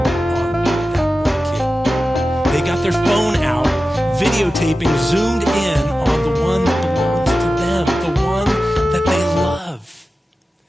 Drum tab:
HH |x-x-xxx-x-x-x-x-|x-x-x-x-x-x-x-x-|x-x-x-x-x-x-x-x-|x-x-xxx-x-x-x-x-|
SD |o---o---o---o---|o---o---o---o---|o---o---o---o---|o---o---o---o---|
BD |o-----o-o-------|o-----o-o-------|o-----o-o-------|o-----o-o-o-----|